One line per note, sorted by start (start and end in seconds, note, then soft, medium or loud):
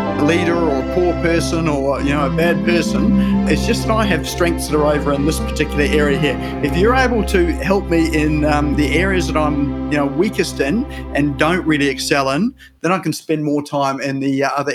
0.00 0.22 C5 medium
0.06 0.52 G1 soft
0.06 0.52 G2 soft
0.06 0.55 G3 soft
0.06 0.54 B3 soft
0.06 0.54 D4 medium
0.06 0.53 G4 soft
0.06 0.55 B4 soft
0.06 0.54 B4 soft
0.06 0.54 D5 medium
0.06 0.31 G5 soft
0.30 0.53 F5 soft
0.53 1.73 C2 soft
0.53 1.73 C3 soft
0.53 1.72 E3 soft
0.53 1.49 C4 medium
0.53 1.73 C4 soft
0.53 1.70 E4 soft
0.53 1.49 C5 soft
0.53 1.73 C5 soft
0.53 1.70 E5 soft
0.53 1.76 E5 soft
0.53 1.69 E5 soft
1.96 2.36 C2 soft
1.96 2.38 E3 medium
1.96 2.17 C4 soft
1.96 2.16 E4 soft
1.96 2.17 C5 soft
2.17 2.41 C4 soft
2.17 2.39 E4 soft
2.17 2.40 C5 soft
2.41 2.82 C2 soft
2.41 2.64 G3 medium
2.41 2.64 C4 soft
2.41 2.63 E4 soft
2.41 2.63 C5 soft
2.64 2.87 A3 medium
2.64 2.87 C4 soft
2.64 2.86 E4 soft
2.64 2.85 C5 soft
2.87 3.28 C2 soft
2.87 3.32 G3 medium
2.87 3.10 C4 soft
2.87 3.09 E4 soft
2.87 3.09 C5 soft
3.10 3.33 C4 soft
3.10 3.32 E4 soft
3.10 3.33 C5 soft
3.33 3.73 C2 soft
3.33 4.45 C3 medium
3.33 3.56 C4 soft
3.33 3.55 F4 soft
3.33 3.54 A4 soft
3.55 3.77 C4 soft
3.55 3.77 F4 soft
3.55 3.76 A4 soft
3.77 4.17 C2 soft
3.77 4.00 C4 soft
3.77 4.00 F4 soft
3.77 3.98 A4 soft
4.00 4.22 C4 soft
4.00 4.22 F4 soft
4.00 4.21 A4 soft
4.22 4.63 C2 medium
4.22 4.44 C4 soft
4.22 4.44 F4 soft
4.22 4.43 A4 soft
4.44 4.68 C4 soft
4.44 4.68 F4 soft
4.44 4.67 A4 soft
4.67 5.09 C2 soft
4.67 5.11 E3 medium
4.67 4.91 C4 soft
4.67 4.91 G4 soft
4.67 4.89 A#4 soft
4.91 5.13 C4 soft
4.91 5.14 G4 soft
4.91 5.13 A#4 soft
5.14 5.56 C2 soft
5.14 5.23 G3 medium
5.14 5.37 C4 soft
5.14 5.37 G4 soft
5.14 5.36 A#4 soft
5.37 5.46 A3 medium
5.37 5.60 C4 soft
5.37 5.61 G4 soft
5.37 5.61 A#4 soft
5.61 6.04 C2 medium
5.61 6.09 G3 medium
5.61 5.84 C4 soft
5.61 5.85 G4 soft
5.61 5.84 A#4 soft
5.85 6.09 C4 soft
5.85 6.10 G4 soft
5.85 6.09 A#4 soft
6.10 6.54 C2 soft
6.10 7.41 C3 medium
6.10 6.34 C4 soft
6.10 6.35 F4 soft
6.10 6.33 G#4 soft
6.34 6.60 C4 soft
6.34 6.60 F4 soft
6.34 6.59 G#4 soft
6.60 7.07 C2 soft
6.60 6.86 C4 soft
6.60 6.86 F4 soft
6.60 6.86 G#4 soft
6.87 7.12 C4 soft
6.87 7.13 F4 soft
6.87 7.11 G#4 soft
7.13 7.62 C2 soft
7.13 7.40 C4 soft
7.13 7.41 F4 soft
7.13 7.39 G#4 soft
7.40 7.67 C4 soft
7.40 7.69 F4 soft
7.40 7.68 G#4 soft
7.68 11.70 C2 soft
7.68 11.69 C3 soft
7.68 11.69 C4 soft
7.68 11.70 E4 soft
7.68 11.68 G4 soft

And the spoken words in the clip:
leader or a poor person or you know a bad person it's just that i have strengths that are over in this particular area here if you're able to help me in um, the areas that i'm you know weakest in and don't really excel in then i can spend more time in the uh, other